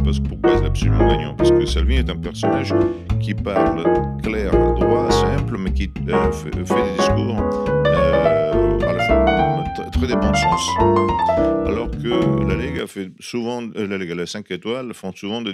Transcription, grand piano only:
0.44 F3 A#3 D#4 F#4
0.99 F3 A#3 D#4 G#4
1.40 F3 A#3 D#4 F4
2.43 E3 A3 D4 G4
2.70 E3 A3 D4 F4
3.56 E3 A3 D4 G4
3.84 F3 A#3 D#4 G#4
4.52 F3 A#3 D#4 G#4
4.81 F3 A#3 D#4 G#4
5.09 G#3 C#4 F#4 A#4
6.13 G#3 C#4 F#4 A#4
6.70 G#3 C#4 F#4 B4
6.98 G#3 C#4 F#4 C#5
7.37 G#3 B3 C#4
7.67 B4
7.85 D5
7.97 C#5
8.12 G#3 B3 C#4 D5
8.25 E5
8.51 A3 A#3 F4
8.82 D5
8.99 F5
9.09 A3 A#3 D4 E4 E5
9.27 F#5
9.39 G5
10.11 G3 A3 D4
10.24 D5
10.33 F5
10.42 A5
10.52 C6
10.68 B5
10.76 A3 A#3 F4 A5
10.80 A#5
10.96 C6
11.09 A#5
11.19 A5
11.29 E5
11.36 E3 A#3 D4
12.11 E3 F#3 C#4

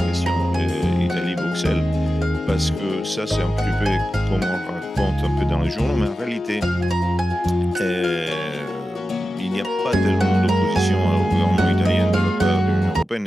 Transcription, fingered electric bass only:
0.00 F2
0.83 F2
1.65 D#2
2.48 D#2
3.31 G#1
4.14 G#1
4.96 C#2
5.80 C#2
6.62 F2
7.46 F2
9.93 F#2
10.76 F#2
11.31 F#2
11.59 F#2
12.41 F#2
12.97 E2

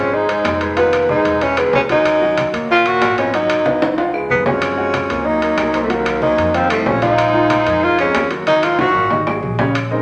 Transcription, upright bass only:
Already playing: G#1
0.44 F1
1.25 E1
1.73 D#2
2.53 D#2
3.01 G#1
3.82 C#2
4.30 F#2
5.10 C#2
5.58 C2
6.38 F2
6.86 A#1
7.66 F2
8.14 D#2
8.95 G#1
9.43 A#1

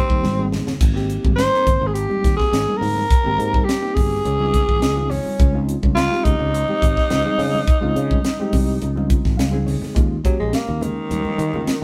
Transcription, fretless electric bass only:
0.10 D#2
0.23 G#1
0.67 muted fretless electric bass stroke
0.81 G#1
1.25 G#1
1.67 G#1
1.81 G#1
2.25 D#2
2.52 G#1
2.82 G#2
3.26 G#1
3.38 G#2
3.97 G1
4.25 C#2
4.69 G#1
4.82 C#2
5.27 muted fretless electric bass stroke
5.40 C#2
5.83 C#2
6.25 C#2
6.39 C#2
6.83 G#1
7.11 C#2
7.38 C#3
7.82 C#2
7.96 C#3
8.54 C2
8.82 C#2
9.25 G#1
9.39 C#2
9.83 muted fretless electric bass stroke
9.97 D#2
10.40 A#1
10.69 D#2
11.11 D#2
11.26 muted fretless electric bass stroke
11.38 D#3
11.67 muted fretless electric bass stroke

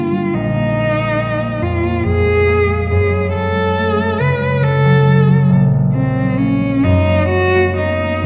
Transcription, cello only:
Already playing: F4
0.34 D#4
1.62 F4
2.04 G#4
2.90 G#4
3.33 A4
4.20 B4
4.63 A4
5.93 C4
6.37 C#4
6.84 D#4
7.29 F#4
7.78 D#4

